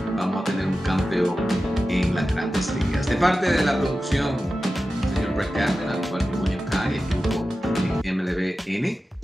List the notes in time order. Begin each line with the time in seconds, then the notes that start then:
Already playing: A1 A#3 C#4 E4 G4 A4 C#5
0.07 A3
0.20 muted clean electric guitar stroke, closed hi-hat
0.33 A3
0.46 C4, snare, clap, closed hi-hat
0.59 G1
0.72 F1, muted clean electric guitar stroke, open hi-hat
0.85 G1 C4, kick
0.98 A1 A3 A#3 E4 G4 A4 C#5, kick, closed hi-hat
1.25 muted clean electric guitar stroke, closed hi-hat
1.37 A1 G3 A#3 E4 G4 A4 C#5
1.50 E1, snare, clap, closed hi-hat
1.64 A#3 E4 G4 A4 C#5
1.76 G3, kick, closed hi-hat
2.03 G1, kick, closed hi-hat
2.16 A3
2.29 muted clean electric guitar stroke, kick, closed hi-hat
2.42 A3
2.55 snare, clap, closed hi-hat
2.68 A1 C4
2.81 A#1, muted clean electric guitar stroke, kick, open hi-hat
2.94 C#2 C#4, kick
3.07 D2 D3 F3 C4 D4 E4 F4 A4 D5 E5, kick, closed hi-hat
3.33 muted clean electric guitar stroke, closed hi-hat
3.46 D2 C4 E4 F4 A4 D5
3.59 C2, snare, clap, closed hi-hat
3.72 C4 E4 F4 A4 D5
3.85 C4, closed hi-hat
4.12 D2, kick, closed hi-hat
4.25 A3
4.38 muted clean electric guitar stroke, closed hi-hat
4.51 A3
4.64 C4, snare, clap, closed hi-hat
4.77 C2
4.90 A#1, muted clean electric guitar stroke, open hi-hat
5.03 C2 C4, kick
5.15 D2 C4 D4 E4 F4 A4 D5, kick, closed hi-hat
5.42 muted clean electric guitar stroke, closed hi-hat
5.55 D2 C4 E4 F4 A4 D5
5.67 A1, snare, clap, closed hi-hat
5.81 C4 E4 F4 A4 D5
5.94 C4, closed hi-hat
6.20 C2, kick, closed hi-hat
6.33 A3, closed hi-hat
6.46 muted clean electric guitar stroke, kick, closed hi-hat
6.59 A3, closed hi-hat
6.72 snare, clap, closed hi-hat
6.85 D2 C4
6.98 F1, muted clean electric guitar stroke, open hi-hat
7.11 G1 D4, kick
7.24 A1 G3 A3 A#3 C#4 E4 G4 A4 C#5, kick, closed hi-hat
7.50 muted clean electric guitar stroke, closed hi-hat
7.63 A1 A#3 C4 E4 G4 A4 C#5
7.76 G1, snare, clap, closed hi-hat
7.89 A#3 E4 G4 A4 E5